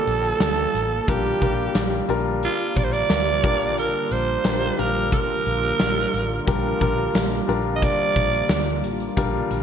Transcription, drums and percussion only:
0.07 closed hi-hat medium
0.24 closed hi-hat soft
0.40 snare loud
0.40 closed hi-hat medium
0.75 closed hi-hat medium
1.08 kick loud
1.08 closed hi-hat medium
1.42 kick medium
1.42 closed hi-hat medium
1.75 snare loud
1.75 closed hi-hat loud
2.09 closed hi-hat medium
2.43 closed hi-hat medium
2.76 kick medium
2.76 closed hi-hat medium
2.93 closed hi-hat soft
3.10 snare loud
3.10 closed hi-hat medium
3.44 kick medium
3.44 closed hi-hat medium
3.60 closed hi-hat soft
3.78 closed hi-hat medium
4.11 closed hi-hat medium
4.45 snare loud
4.45 closed hi-hat loud
4.79 closed hi-hat medium
5.12 kick medium
5.12 closed hi-hat medium
5.46 closed hi-hat medium
5.63 closed hi-hat soft
5.80 snare loud
5.80 closed hi-hat medium
6.14 closed hi-hat medium
6.47 kick loud
6.47 closed hi-hat medium
6.81 kick medium
6.81 closed hi-hat medium
7.15 snare loud
7.15 closed hi-hat loud
7.49 closed hi-hat medium
7.82 kick medium
7.82 closed hi-hat medium
8.16 kick medium
8.16 closed hi-hat medium
8.33 closed hi-hat medium
8.49 snare loud
8.49 closed hi-hat medium
8.84 closed hi-hat medium
9.00 closed hi-hat medium
9.17 kick medium
9.17 closed hi-hat medium
9.51 closed hi-hat medium

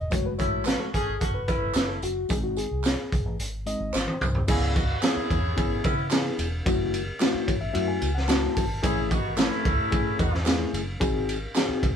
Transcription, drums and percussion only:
0.11 kick loud
0.11 closed hi-hat loud
0.11 tambourine medium
0.39 kick medium
0.39 closed hi-hat medium
0.39 tambourine medium
0.65 snare loud
0.65 clap loud
0.65 closed hi-hat medium
0.65 tambourine medium
0.94 kick medium
0.94 closed hi-hat medium
0.94 tambourine soft
1.21 kick medium
1.21 closed hi-hat medium
1.21 tambourine soft
1.48 kick loud
1.48 closed hi-hat medium
1.48 tambourine medium
1.74 snare loud
1.74 clap loud
1.74 closed hi-hat medium
1.74 tambourine loud
2.02 closed hi-hat medium
2.02 tambourine medium
2.29 kick loud
2.29 closed hi-hat loud
2.29 tambourine medium
2.56 closed hi-hat medium
2.56 tambourine medium
2.84 snare loud
2.84 clap medium
2.84 closed hi-hat loud
2.84 tambourine medium
3.12 kick medium
3.12 closed hi-hat medium
3.12 tambourine soft
3.39 closed hi-hat medium
3.39 tambourine soft
3.66 closed hi-hat medium
3.66 tambourine medium
3.94 snare medium
3.94 clap loud
3.94 tambourine loud
4.08 high tom medium
4.21 mid tom loud
4.21 tambourine medium
4.35 floor tom medium
4.48 kick loud
4.48 crash loud
4.48 tambourine medium
4.76 kick loud
4.76 ride medium
4.76 tambourine medium
5.03 snare loud
5.03 clap loud
5.03 ride medium
5.03 tambourine loud
5.31 kick medium
5.31 ride medium
5.31 tambourine soft
5.57 kick loud
5.57 ride medium
5.57 tambourine soft
5.84 kick loud
5.84 ride medium
5.84 tambourine medium
6.11 snare loud
6.11 clap loud
6.11 ride medium
6.11 tambourine loud
6.39 ride medium
6.39 tambourine medium
6.66 kick loud
6.66 ride medium
6.66 tambourine medium
6.94 ride medium
6.94 tambourine medium
7.20 snare loud
7.20 clap medium
7.20 ride medium
7.20 tambourine loud
7.48 kick loud
7.48 ride medium
7.48 tambourine soft
7.75 ride medium
7.75 tambourine soft
8.02 ride medium
8.02 tambourine medium
8.17 snare soft
8.29 snare loud
8.29 clap loud
8.29 ride medium
8.29 tambourine loud
8.56 kick medium
8.56 open hi-hat medium
8.56 ride medium
8.56 tambourine medium
8.83 kick loud
8.83 hi-hat pedal medium
8.83 ride medium
8.83 tambourine medium
9.11 kick loud
9.11 ride medium
9.11 tambourine medium
9.38 snare loud
9.38 clap loud
9.38 ride medium
9.38 tambourine loud
9.65 kick loud
9.65 ride medium
9.65 tambourine soft
9.92 kick loud
9.92 ride medium
9.92 tambourine soft
10.19 kick loud
10.19 ride medium
10.19 tambourine medium
10.34 snare soft
10.46 snare loud
10.46 clap loud
10.46 ride medium
10.46 tambourine loud
10.74 ride medium
10.74 tambourine medium
11.01 kick loud
11.01 ride medium
11.01 tambourine medium
11.29 ride medium
11.29 tambourine medium
11.56 snare loud
11.56 clap loud
11.56 ride medium
11.56 tambourine loud
11.83 kick medium
11.83 ride medium
11.83 tambourine soft

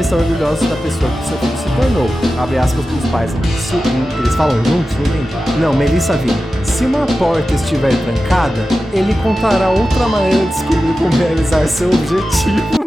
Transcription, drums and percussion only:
0.04 kick medium
0.04 open hi-hat medium
0.19 kick loud
0.19 open hi-hat medium
0.45 open hi-hat medium
0.61 snare loud
0.61 open hi-hat medium
0.86 open hi-hat medium
1.01 kick loud
1.01 open hi-hat medium
1.27 snare soft
1.27 open hi-hat medium
1.42 snare loud
1.42 open hi-hat medium
1.67 kick medium
1.67 open hi-hat medium
1.82 kick loud
1.82 open hi-hat medium
2.08 open hi-hat medium
2.22 snare loud
2.22 open hi-hat medium
2.47 open hi-hat soft
2.62 kick loud
2.62 open hi-hat medium
2.76 snare soft
2.88 snare soft
2.88 open hi-hat medium
3.04 snare medium
3.15 high tom medium
3.28 mid tom medium
3.36 floor tom medium
3.44 kick loud
3.44 crash loud
3.70 ride medium
3.84 snare loud
3.84 ride loud
4.10 ride medium
4.25 kick loud
4.25 ride loud
4.38 snare soft
4.50 ride medium
4.65 snare loud
4.65 ride loud
4.91 kick medium
4.91 ride medium
5.05 kick loud
5.05 ride loud
5.31 ride medium
5.46 snare loud
5.46 ride medium
5.72 ride medium
5.87 kick loud
5.87 ride medium
6.01 snare soft
6.13 snare soft
6.13 ride medium
6.28 snare loud
6.28 ride loud
6.53 kick medium
6.53 ride medium
6.68 kick loud
6.68 ride loud
6.93 ride medium
7.08 snare loud
7.08 ride medium
7.34 ride medium
7.48 kick loud
7.48 ride medium
7.62 snare soft
7.75 ride medium
7.90 snare loud
7.90 ride loud
8.15 kick medium
8.15 ride medium
8.30 kick loud
8.30 ride loud
8.55 ride medium
8.70 snare loud
8.70 ride medium
8.96 ride medium
9.11 kick loud
9.11 ride medium
9.36 snare soft
9.36 ride medium
9.50 snare loud
9.50 ride medium
9.76 kick medium
9.76 ride medium
9.90 kick loud
9.90 crash loud
10.16 ride medium
10.31 snare loud
10.31 ride loud
10.57 ride medium
10.71 kick loud
10.71 ride loud
10.86 snare soft
10.97 ride medium
11.11 snare loud
11.11 ride loud
11.37 kick medium
11.37 ride medium
11.52 kick loud
11.52 ride loud
11.77 ride medium
11.92 snare loud
11.92 ride loud
12.18 ride medium
12.32 kick loud
12.32 ride medium
12.46 snare soft
12.57 ride medium
12.72 snare loud
12.72 ride medium

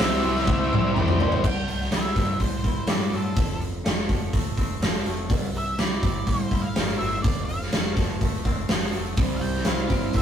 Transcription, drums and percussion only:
0.00 snare loud
0.36 snare soft
0.47 kick loud
0.47 high tom medium
0.73 mid tom medium
0.96 mid tom medium
1.08 mid tom medium
1.20 floor tom loud
1.32 floor tom loud
1.44 kick loud
1.44 crash loud
1.68 open hi-hat medium
1.81 snare soft
1.92 snare loud
1.92 open hi-hat medium
2.16 kick medium
2.16 snare soft
2.16 open hi-hat medium
2.40 kick medium
2.40 open hi-hat medium
2.64 kick medium
2.64 open hi-hat soft
2.87 snare loud
2.87 open hi-hat medium
3.13 open hi-hat medium
3.36 kick loud
3.36 open hi-hat medium
3.61 open hi-hat soft
3.86 snare loud
3.86 open hi-hat medium
4.09 kick medium
4.09 open hi-hat medium
4.33 kick medium
4.33 open hi-hat medium
4.58 kick medium
4.58 open hi-hat soft
4.82 snare loud
4.82 open hi-hat medium
5.06 open hi-hat medium
5.30 kick loud
5.30 open hi-hat medium
5.54 open hi-hat medium
5.79 snare medium
5.79 open hi-hat medium
6.03 kick medium
6.03 open hi-hat medium
6.27 kick medium
6.27 open hi-hat medium
6.51 kick medium
6.51 open hi-hat medium
6.76 snare loud
6.76 open hi-hat medium
7.00 open hi-hat medium
7.24 kick loud
7.24 open hi-hat medium
7.49 open hi-hat medium
7.62 snare soft
7.72 snare loud
7.72 open hi-hat medium
7.96 kick medium
7.96 snare soft
7.96 open hi-hat medium
8.21 kick medium
8.21 open hi-hat medium
8.45 kick medium
8.45 open hi-hat soft
8.69 snare loud
8.69 open hi-hat medium
8.92 open hi-hat medium
9.17 kick loud
9.17 open hi-hat medium
9.41 open hi-hat medium
9.54 snare soft
9.65 snare loud
9.65 open hi-hat medium
9.90 kick medium
9.90 open hi-hat medium
10.13 kick medium
10.13 open hi-hat medium

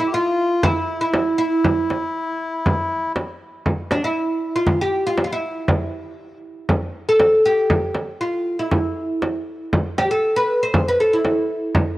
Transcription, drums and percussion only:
0.63 frame drum medium
1.14 frame drum medium
1.64 frame drum medium
1.90 frame drum medium
2.66 frame drum medium
3.16 frame drum medium
3.66 frame drum medium
3.91 frame drum medium
4.67 frame drum medium
5.18 frame drum medium
5.68 frame drum loud
6.69 frame drum medium
7.20 frame drum medium
7.70 frame drum medium
7.95 frame drum medium
8.71 frame drum medium
9.22 frame drum medium
9.73 frame drum medium
9.98 frame drum medium
10.74 frame drum loud
11.25 frame drum medium
11.75 frame drum loud

